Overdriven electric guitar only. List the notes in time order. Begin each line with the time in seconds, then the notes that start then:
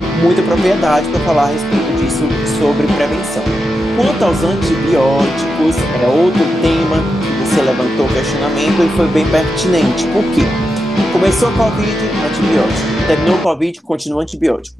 0.00 A2 E3 A3
0.57 E3 B3 E4
1.13 D3 A3 D4
1.72 E3 B3 E4
2.30 A2 E3 A3
2.88 D3 A3 D4
3.46 A2 E3 A3
4.02 G2 D3 G3
4.61 A2 E3 A3
5.19 E3 B3 E4
5.77 D3 A3 D4
6.34 E3 B3 E4
6.64 G2 D3 G3
7.21 A2 E3 A3
7.49 D#3 A#3 D#4
7.78 A2 E3 A3
8.07 A2 E3 A3
8.66 G2 D3 G3
9.23 A2 E3 A3
9.80 E3 B3 E4
10.38 D3 A3 D4
10.96 E3 B3 E4
11.24 G2 D3 G3
11.83 A2 E3 A3
12.12 D#3 A#3 D#4
12.40 A2 E3 A3
12.69 A2 E3 A3
12.98 D3 A3 D4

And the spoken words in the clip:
muita propriedade para falar a respeito disso sobre prevenção. Quanto aos antibióticos, é outro tema que você levantou questionamento e foi bem pertinente. Por quê? Começou a Covid, antibiótico. Terminou a Covid, continua antibiótico.